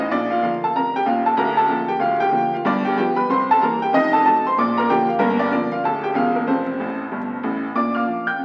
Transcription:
0.00 D#4 D#5
0.11 A#1 A#2 D4 D5
0.30 F4 F5
0.43 D3 F3 A#3 F4 F5
0.64 A4 A5
0.76 F1 F2 A#4 A#5
0.96 G4 G5
1.06 D#1 D#2 F4 F5
1.26 A4 A5
1.37 D1 D2 A#4 A#5
1.57 A4 A5
1.68 D3 F3 A#3
1.88 G4 G5
1.99 D1 D2 F4 F5
2.20 G4 G5
2.31 D3 F3 A#3
2.54 F4 F5
2.65 G1 G2 D4 D5
2.85 G4 G5
2.97 F3 G3 B3 G4 G5
3.16 B4 B5
3.29 C2 C3 C5 C6
3.51 A4 A5
3.62 E3 G3 A#3 A#4 A#5
3.82 G4 G5
3.93 F1 F2 D#4 D#5
4.13 A4 A5
4.25 C3 F#3 A3 A4 A5
4.47 C5 C6
4.58 A#1 A#2 D5 D6
4.78 A#4 A#5
4.89 D3 F3 A#3 G4 G5
5.08 F4 F5
5.19 G1 G2 A#3 A#4
5.39 D4 D5
5.51 D3 F3 A#3 D4 D5
5.72 F4 F5
5.84 D1 D2 A4 A5
6.04 G4 G5
6.14 E1 E2 F4 F5
6.35 A#3 A#4
6.47 F1 F2 C4 A4 C5
6.80 A1 A2
7.12 G1 G2
7.43 A1 A2
7.75 A#2 D4 D5 D6
7.95 F5 D6 F6
8.07 F3 D4
8.27 G5 G6
8.38 F2

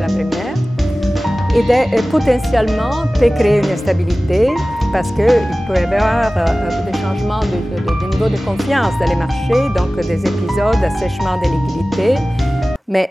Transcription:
Already playing: G3 B3 D#4 F4 B4 D#5
0.07 G3, closed hi-hat
0.31 G3 B3 D#4 F4 G4, snare, closed hi-hat
0.55 B2, closed hi-hat
0.78 F2 G3 D4 D#4 F4 D5, kick, snare, closed hi-hat
1.01 G2 D5, kick, closed hi-hat
1.14 muted fingered electric bass stroke, snare
1.24 G2 G5 A#5, mid tom
1.38 floor tom
1.48 C2 F3 C4 D4 D#4 A#4, kick, crash
1.73 closed hi-hat
1.85 G2
1.97 F3 C4 D4 D#4 A#4, snare, closed hi-hat
2.19 A#1 G5, closed hi-hat
2.43 C2 F3 C4 D4 D#4 A#4 F5, kick, closed hi-hat
2.67 D#5, kick, snare, closed hi-hat
2.80 C2
2.92 closed hi-hat
3.03 A#2
3.14 D2 F#3 C4 D4 D#4 A4 D5, kick, closed hi-hat
3.31 F#5
3.36 D#5, closed hi-hat
3.50 D3
3.59 F#3 C4 D4 C5
3.63 D#4 A4, snare, closed hi-hat
3.86 F#2, closed hi-hat
4.09 F#2 F#3 C4 D4 D#4 F#4, kick, snare, closed hi-hat
4.23 D2
4.33 closed hi-hat
4.47 C6, muted fingered electric bass stroke
4.56 D2 A#5, snare, closed hi-hat
4.81 G1 G3 A#3 D4 F4 A#4, kick, closed hi-hat
5.05 closed hi-hat
5.16 D2
5.28 G3 A#3 D4 F4 A#4 G#5, snare, closed hi-hat
5.52 F1 G5, closed hi-hat
5.75 G1 G3 A#3 D4 F4 C5 F5, kick, closed hi-hat
5.98 D#5, kick, snare, closed hi-hat
6.11 G1
6.23 closed hi-hat
6.36 F2
6.46 G1 G3 B3 D4 F4 G#4 F5, kick, closed hi-hat
6.70 F5, snare, closed hi-hat
6.82 G2
6.93 G3 B3 D4 F4 G#4 G5, snare, closed hi-hat
7.17 B1, closed hi-hat
7.40 B1 G3 B3 D4 F4 G#4, kick, snare
7.53 G1, high tom
7.77 muted fingered electric bass stroke, mid tom
7.88 G1 D6, kick
8.00 floor tom
8.12 C2 G3 C4 D4 D#4 A#4, kick, closed hi-hat, crash
8.36 snare, closed hi-hat
8.47 G2
8.59 G3 C4 D4 D#4 G4, snare, closed hi-hat
8.83 A#1 A#5, snare, closed hi-hat
9.06 C2 G3 C4 D4 D#4 C5 G#5, kick, closed hi-hat
9.29 G5, kick, closed hi-hat
9.42 C2
9.53 D6, closed hi-hat
9.66 G#1
9.77 G1 G3 B3 D4 F4 G#4, kick, closed hi-hat
10.02 closed hi-hat
10.13 G2
10.24 G3 B3 D4 F4 G#4, snare, closed hi-hat
10.49 B1 B5, closed hi-hat
10.73 B1 G3 B3 D4 F4 G4 G#5, kick, closed hi-hat
10.86 G1
10.95 G5, closed hi-hat
11.09 muted fingered electric bass stroke
11.20 G1 A#5, closed hi-hat
11.34 muted fingered electric bass stroke
11.44 C2 F3 C4 D4 D#4 A#4, kick, closed hi-hat
11.69 closed hi-hat
11.80 G2
11.91 F3 C4 D4 D#4 A#4, snare, closed hi-hat
12.15 A#1 G5, closed hi-hat
12.38 C2 F3 C4 D4 D#4 G4 F5, kick, snare, closed hi-hat
12.62 D#5, kick, closed hi-hat

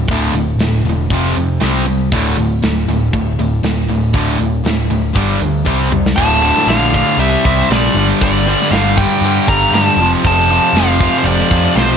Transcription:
0.08 D1 D2 A2 D3, kick, open hi-hat
0.33 D1 D2 A2, open hi-hat
0.57 D1 D2 A2, snare, open hi-hat
0.83 E1 D2 A2, open hi-hat
0.90 D2
1.10 F1 F2 C3 F3, kick, open hi-hat
1.36 F2 C3, open hi-hat
1.60 C2 C3 G3 C4, snare, open hi-hat
1.86 C3 G3, open hi-hat
2.12 D1 D2 A2 D3, kick, open hi-hat
2.38 D1 D2 A2, open hi-hat
2.62 D1 D2 A2, snare, open hi-hat
2.87 D1 D2 A2, open hi-hat
3.12 D1 D2 A2, kick, open hi-hat
3.38 D1 D2 A2, open hi-hat
3.62 D1 D2 A2, snare, open hi-hat
3.88 D1 D2 A2, open hi-hat
4.13 D1 D2 A2 D3, kick, open hi-hat
4.39 D1 D2 A2, open hi-hat
4.64 D1 D2 A2, snare, open hi-hat
4.90 D1 D2 A2, open hi-hat
5.13 G1 G2 D3 G3, kick, open hi-hat
5.39 D2 G2 D3, open hi-hat
5.65 C2 C3 G3 C4, kick
5.91 C3 G3, mid tom
6.06 snare
6.16 D1 D2 A2 D3 A5, kick, crash
6.42 D2 A2 D3
6.58 snare
6.67 A#1 D2 A2 D3 F5, snare, crash
6.93 D2 A2 D3, kick
7.17 C2 C3 G3 C4 E5, crash
7.45 C2 C3 G3 C4, kick
7.68 A#1 C3 G3 C4 D5, snare, crash
7.94 G1 G2 D3 G3
8.21 G1 G2 D3 G3 D5, kick, crash
8.46 G2 D3 G3
8.62 snare
8.71 G1 G2 D3 G3 F5, snare, crash
8.97 G2 D3 G3 G5, kick
9.01 G2
9.21 G2 D3 G3, crash
9.47 G1 G2 D3 G3 A#5, kick
9.71 G2 D3 G3 A5, snare, crash
9.97 F1 F2 C3 F3
10.24 F1 F2 C3 F3 A5, kick, crash
10.49 F2 C3 F3
10.73 F1 F2 C3 F3 F5, snare, crash
10.99 F2 C3 F3, kick
11.18 C5
11.23 F1 F2 C3 F3 D5, crash
11.40 snare
11.49 F2 C3 F3, kick
11.75 B1 F2 C3 F3 C5, snare, crash

